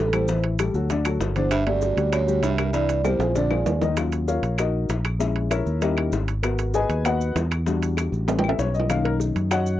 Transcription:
Already playing: A1
0.06 C#2 A4
0.13 E2 G3 G4 A4 C5, high bongo, high timbale, claves, maracas
0.28 E3 E4 E5, high bongo, maracas
0.44 high bongo, high timbale
0.59 G3 G4 A4, high bongo, high timbale, claves, maracas
0.74 D2 F#3 F#4 A4, high bongo, maracas
0.90 D3 D4 D5, high bongo, high timbale, maracas
1.05 F#3 F#4 A4, high bongo, high timbale, claves, maracas
1.20 G1, high bongo, low bongo, low timbale, maracas
1.36 E2 D3 D4 C5 D5, high timbale, maracas
1.51 G2 E5, high bongo, high timbale, claves, maracas
1.66 F#2 A3 F#4 G4 D5, high bongo, high timbale
1.81 high bongo, maracas
1.97 D2 G3 F#4 G4, high bongo, high timbale, maracas
2.12 F#2 C#5, high bongo, high timbale, claves, maracas
2.28 G3 F#4 G4, maracas
2.42 C2 G2 E5, high bongo, low bongo, high timbale, maracas
2.58 G3 G4 A#4, high bongo, high timbale, claves, maracas
2.73 G2 E3 E4 D5 E5, high bongo, maracas
2.89 high bongo, high timbale, maracas
3.04 E2 G3 G4 A#4 C5, high bongo, high timbale, claves, maracas
3.19 A#1 F3 F4 G#4, high bongo, high timbale, maracas
3.35 F2 D3 D4 D5, high bongo, maracas
3.51 F3 F4 G#4, low bongo, low timbale, claves
3.66 D#2, low bongo, low timbale, maracas
3.81 D#3 D#4 D#5, low bongo, low timbale, maracas
3.97 F#3 C#4 F4, high bongo, high timbale, claves, maracas
4.12 high bongo, high timbale, maracas
4.28 F4 A#4 C#5 F5, high bongo, maracas
4.42 A#1, high bongo, high timbale, maracas
4.58 D#4 F#4 A#4 D#5, high bongo, high timbale, claves, maracas
4.89 A#1, high bongo, low bongo, high timbale, maracas
5.05 high bongo, high timbale, claves, maracas
5.19 G#3 C#4 E4, high bongo, maracas
5.35 high bongo, high timbale
5.51 E4 A#4 C#5 E5, high bongo, high timbale, claves, maracas
5.66 D#2, high bongo, maracas
5.81 G3 C#4 D#4 E4 G4 A#4 D#5, high bongo, high timbale, maracas
5.97 high bongo, high timbale, claves
6.12 G#1, high bongo, low bongo, maracas
6.28 high timbale, maracas
6.43 B3 F#4 A#4, high bongo, high timbale, claves, maracas
6.59 high bongo, high timbale, maracas
6.74 G#4 B4 D#5 G#5, high bongo, maracas
6.89 D#2, high bongo, high timbale, maracas
7.05 A#3 B3 F#4 B4 D#5 F#5, high bongo, high timbale, claves, maracas
7.21 maracas
7.35 E2, high bongo, low bongo, high timbale, low timbale, maracas
7.51 high bongo, high timbale, claves, maracas
7.66 G3 D4 F#4, high bongo, maracas
7.82 high bongo, high timbale, maracas
7.97 high bongo, high timbale, claves, maracas
8.12 A1, high bongo, maracas
8.28 G3 B3 C#4, high bongo, high timbale, maracas
8.39 G5, low timbale
8.44 high bongo, claves
8.48 E5, high timbale
8.59 B1 C#5, high bongo, low bongo, maracas
8.74 D#5, maracas
8.80 low timbale
8.89 D#3 A#3 C#4 D#4 F5, high bongo, high timbale, claves, maracas
9.05 A#4, high bongo, high timbale
9.20 high bongo, maracas
9.36 F#2, high bongo, high timbale, maracas
9.51 F#4 C#5 D#5 F#5, high bongo, high timbale, claves, maracas
9.66 maracas

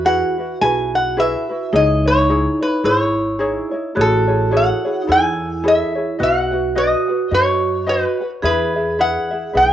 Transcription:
Already playing: E2 F#4
0.05 E4 F#4 G#4 B4 F#5
0.38 E4 F#4 B4
0.61 B1 E4 F#4 G#4 B4 G#5
0.95 F#5
1.17 E4 F#4 G#4 B4 E5
1.49 E4 F#4 B4
1.73 C#2 D#4 E4 G#4 C#5 D#5
2.05 D#4 E4 C#5
2.29 D#4 E4 G#4 C#5
2.61 D#4 E4 B4 C#5
2.84 G#1 E4 G#4 C#5
3.39 D#4 E4 G#4 C#5
3.71 D#4 E4 C#5
3.95 A1 E4 F#4 G#4 A4 C#5
4.01 A4
4.28 E4 G#4 C#5
4.51 E4 G#4 A4 C#5
4.57 F#5
4.85 E4 G#4 C#5
5.02 D#4
5.07 E2 E4 G#4 A4 C#5
5.12 G#5
5.64 E4 G#4 A4 C#5
5.68 E5
5.95 E4 G#4 C#5
6.18 B1 F#4 B4 D#5 F#5
6.23 F#5
6.51 F#4 B4 F#5
6.75 F#4 B4 D#5 F#5
7.08 F#4 B4 F#5
7.31 F#2 F#4 B4 C#5 D#5 F#5
7.87 F#4 B4 D#5 F#5
8.21 F#4 B4 F#5
8.42 E2 E4 G#4 B4 E5
8.76 E4 G#4 E5
8.99 E4 G#4 B4 E5 F#5
9.31 E4 G#4 E5
9.53 B1 E4 G#4 B4 E5 G#5

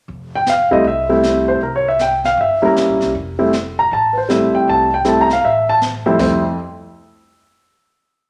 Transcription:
0.08 F1, brush sweep
0.35 G5
0.46 F5, snare, hi-hat pedal
0.71 G3 A3 C4 E4 D#5, kick
0.84 C2 E5, brush sweep
1.09 G3 A3 C4 E4
1.23 snare, hi-hat pedal
1.48 C5
1.61 C2 A#4, brush sweep
1.76 C#5
1.88 E5
1.99 G5, snare, hi-hat pedal
2.24 F5, snare
2.37 G1 E5, brush sweep
2.62 G3 A#3 C#4 E4 A#4
2.76 snare, hi-hat pedal
2.88 A#1
3.01 C2, snare
3.15 F1, brush sweep
3.39 G3 A3 C4 E4
3.53 snare, hi-hat pedal
3.79 A#5
3.91 A1 A5, brush sweep
4.13 B4
4.18 C5
4.29 G3 A3 C4 E4 E5, snare, hi-hat pedal
4.54 G5, muted upright bass stroke
4.67 C2 A5, brush sweep
4.94 G5
5.05 G3 A3 C4 E4, snare, hi-hat pedal
5.09 A5
5.21 A#5
5.30 F5, snare
5.43 A1 E5, brush sweep
5.69 A5
5.82 snare, hi-hat pedal
6.06 F2 G3 A3 C4 E4
6.19 F1 G3 A3 C4 E4 C5, kick, snare, crash

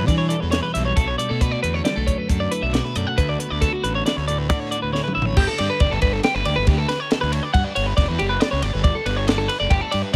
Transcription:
Already playing: E2 B2 E3 G3 G4
0.07 E3 D4 D5, kick, snare, closed hi-hat
0.18 C#5
0.29 A4 D5, closed hi-hat
0.40 E2 B4
0.51 E2 E4 C#5, snare, closed hi-hat
0.63 G4 B4
0.74 B1 G3 E5, snare, closed hi-hat
0.85 C#5
0.96 B1 B2 F#4 A4, kick, closed hi-hat
1.08 C#5
1.18 G3 D5, closed hi-hat
1.29 B2 A3 A4
1.41 F#4 B4, kick, closed hi-hat
1.52 D5
1.62 E2 D3 B4, closed hi-hat
1.74 C#5
1.84 G3 D5, snare, closed hi-hat
1.96 B1 A3 A4
2.07 F#2 C#5, kick, closed hi-hat
2.18 B4
2.29 F#2 D4 A4, kick, closed hi-hat
2.40 D5
2.51 E4 B4, closed hi-hat
2.61 B1 F#4 E5
2.73 B2 F#4 D5, snare, closed hi-hat
2.85 B4
2.95 F#2 A3 D5, closed hi-hat
3.07 F#5
3.17 D2 F#4 B4, kick, closed hi-hat
3.29 D5
3.39 B3 B4, closed hi-hat
3.51 D2 D5
3.61 F#4 A4, kick, snare, closed hi-hat
3.73 F#4
3.84 A1 D3 B4, closed hi-hat
3.95 C#5
4.06 B3 D5, snare, closed hi-hat
4.17 D2 C#5
4.28 A2 D5, closed hi-hat
4.38 B4
4.49 D3 D4 D5, kick, closed hi-hat
4.60 C#5
4.71 F#4 D5, closed hi-hat
4.82 D2 B4
4.92 D2 E4 C#5, snare
5.04 B4
5.08 mid tom
5.15 A1 B3 E5
5.22 C#5, floor tom
5.37 G1 G4, kick, crash
5.47 A4
5.58 G2 D5, snare, ride
5.70 B4
5.80 F#1 D5, kick, ride
5.91 G1 A4
6.02 G1 B4, kick, ride
6.13 A4
6.23 G4, snare, ride
6.35 G1 B4
6.45 D2 D5, ride
6.56 G1 B4
6.67 D2 G4, kick, snare, ride
6.78 A4
6.89 B4, snare, ride
7.00 C#5
7.11 A4, snare, ride
7.21 D2 B4
7.32 C#5, ride
7.43 D5
7.54 G2 F#5, kick, ride
7.64 D5
7.75 G1 C#5, ride
7.87 B4
7.97 F#1 D5, kick, snare, ride
8.08 E2 B4
8.19 F#1 G4, ride
8.29 B4
8.40 D5, snare, ride
8.51 C#2 C#5
8.62 G1 D5, ride
8.73 G1 B4
8.84 D5, kick, ride
8.95 A4
9.06 G1 B4, ride
9.16 C#5
9.28 D5, snare, ride
9.38 A4
9.48 B4, ride
9.60 F#1 D5
9.70 G1 G4, kick, ride
9.81 A4
9.91 G2 D5, ride
10.02 B4

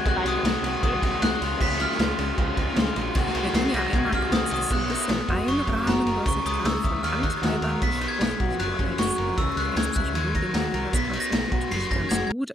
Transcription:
0.05 C2 C3 D#3 G#3 C4 F#4 F#6, kick, ride
0.24 C2 C3 D#3 G#3 C4 F#4 D#6, ride
0.43 C2 C3 D#3 G#3 C4 F#4, snare, ride
0.62 C2 C3 D#3 G#3 C4 F#4, ride
0.82 C2 C3 D#3 G#3 C4 F#4 D#6, kick, ride
1.02 C2 C3 D#3 G#3 C4 F#4, kick, ride
1.21 C2 C3 D#3 G#3 C4 F#4 F#6, snare, ride
1.41 C#2 C#3 F3 G#3 C4 F4, ride
1.61 C#2 C#3 F3 G#3 C4 F4 B6, kick, crash
1.72 snare
1.80 C#3 F3 G#3 C4 F4 F6, ride
1.91 snare
1.98 C#2 C#3 F3 G#3 C4 F4, snare, ride
2.18 C#2 C#3 F3 G#3 C4 F4, ride
2.38 C#2 C#3 F3 G#3 C4 F4, kick, ride
2.57 C#2 C#3 F3 G#3 C4 F4, kick, ride
2.76 C#2 C#3 F3 G#3 C4 F4, snare, ride
2.96 A#1 C#3 F3 G#3 C4 F4, ride
3.15 C2 C3 D#3 G#3 C4 F#4, kick, ride
3.26 snare
3.34 C2 C3 D#3 G#3 C4 F#4, ride
3.46 snare
3.53 C2 C3 D#3 G#3 C4 F#4 C7, snare, ride
3.73 C2 C3 D#3 G#3 C4 F#4 A#6, ride
3.92 C2 C3 D#3 G#3 C4 F#4 G#6, kick, ride
4.12 C2 C3 D#3 G#3 C4 F#4 F6, kick, ride
4.31 C2 C3 D#3 G#3 C4 F#4 D#6, snare, ride
4.51 C2 C3 D#3 G#3 C4 F#4 D#6, ride
4.71 B1 B3 F#6, kick, crash
4.90 D#4, ride
4.97 D#6
5.09 B1 B3, snare, ride
5.28 F1 F#4, kick, ride
5.47 F#1 F#3 C#6, ride
5.67 F#1 C#4, kick, ride
5.86 F#1 F#4 A#5, snare, ride
6.05 F#1 A#4, ride
6.26 C#2 C#3 C#6, kick, ride
6.45 C#2 G#3 D#6, ride
6.64 C#2 G#3 E6, snare, ride
6.84 C#2 E4 D#6, kick, ride
7.03 D#2 D#3 F6, ride
7.23 D#4 F#6, kick, ride
7.42 D#2 F#4, snare, ride
7.61 D#2 A#4, ride
7.82 B1 B3 B6, kick, ride
8.01 D#4, ride
8.08 G#6
8.20 B1 B3, snare, ride
8.40 B1 F#4, kick, ride
8.59 F#1 F#3 F#6, ride
8.79 F#1 C#4, kick, ride
8.98 F#1 F#4 C#6, snare, ride
9.18 F#1 A#4, ride
9.37 C#2 C#3 E6, kick, ride
9.56 C#2 G#3 F#6, ride
9.76 C#2 G#3 G#6, snare, ride
9.95 C#2 E4 F#6, kick, ride
10.15 D#2 D#3 G#6, ride
10.35 D#4 A#6, kick, ride
10.54 D#2 F#4, snare, ride
10.73 C2 A#4, ride
10.93 B1 B3 B6, kick, ride
11.13 D#4, ride
11.20 A#6
11.32 B1 B3, snare, ride
11.52 B1 F#4, kick, ride
11.71 F#1 F#3 C7, ride
11.90 F#1 C#4 A#6, kick, ride
12.09 F#1 F#4 G#6, snare, ride
12.27 G#6

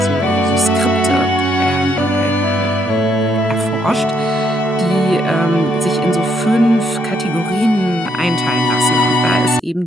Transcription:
Already playing: G2 B3 E4 B4
0.22 F#2 A3 F#4 D5
0.66 E5
1.09 C#4 F#5
1.97 G2 B3 D4 D5
2.43 E4
2.89 A2 A3 E4 C#5
3.38 E5
3.87 D3 A3 F#4 E5
4.90 D5
6.96 G5
7.52 F#5
8.05 B2 D4 F#4 B5
9.47 A5

